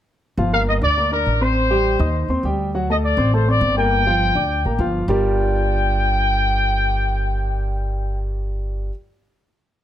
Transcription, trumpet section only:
0.53 0.59 F5 loud
0.68 0.74 D#5 medium
0.83 1.10 D5 loud
1.12 1.39 A#4 medium
1.42 2.30 C5 medium
2.90 2.96 D#5 medium
3.04 3.31 D5 medium
3.34 3.47 C5 medium
3.49 3.78 D5 loud
3.77 4.90 G5 loud
5.09 8.19 G5 medium

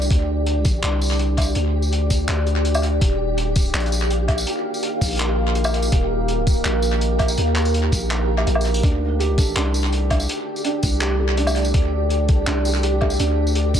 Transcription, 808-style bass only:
0.11 0.82 D2 medium
0.83 1.55 C2 loud
1.56 2.27 D2 medium
2.29 3.00 D2 medium
3.01 3.73 D#1 medium
3.74 4.45 A#1 medium
5.01 5.91 A#1 medium
5.92 6.64 D#1 medium
6.65 7.36 A#1 loud
7.38 7.91 D#2 loud
7.92 8.45 A#1 loud
8.47 8.82 A#1 loud
8.83 9.55 D2 medium
9.56 10.27 C2 medium
10.83 11.73 C2 medium
11.74 12.24 D2 medium
12.24 12.45 C#2 medium
12.47 13.18 C2 medium
13.20 13.79 D2 loud

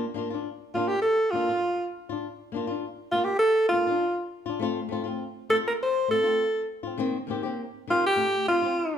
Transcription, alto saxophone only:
0.75 0.89 F4 medium
0.88 1.01 G4 medium
1.01 1.32 A4 loud
1.31 1.92 F4 medium
3.12 3.26 F4 medium
3.25 3.38 G4 medium
3.39 3.68 A4 loud
3.69 4.26 F4 medium
5.50 5.57 A4 loud
5.68 5.73 A#4 medium
5.83 6.09 C5 loud
6.11 6.65 A4 loud
7.90 8.03 F4 medium
8.06 8.45 G4 loud
8.48 8.98 F4 medium

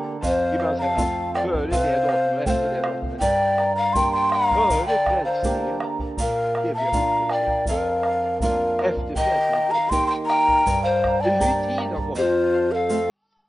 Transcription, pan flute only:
0.26 0.77 C5 medium
0.81 1.32 F5 medium
1.36 1.44 D5 medium
1.74 1.85 B4 medium
1.85 2.43 C5 medium
2.47 2.99 C5 medium
3.21 3.73 D5 medium
3.78 3.98 F5 medium
3.96 4.14 G5 medium
4.15 4.34 G5 medium
4.32 4.87 F5 medium
4.88 5.23 D5 medium
5.25 5.77 C5 medium
6.21 6.72 A#4 medium
6.77 7.34 F5 medium
7.32 7.69 D5 medium
7.70 8.40 A#4 medium
8.43 8.95 A#4 medium
9.17 9.75 D#5 medium
9.73 9.93 F5 medium
9.91 10.09 G5 medium
10.10 10.16 G5 medium
10.29 10.81 G5 medium
10.84 11.24 C5 medium
11.22 11.78 D5 medium
12.17 12.75 C5 medium
12.73 13.10 F5 medium

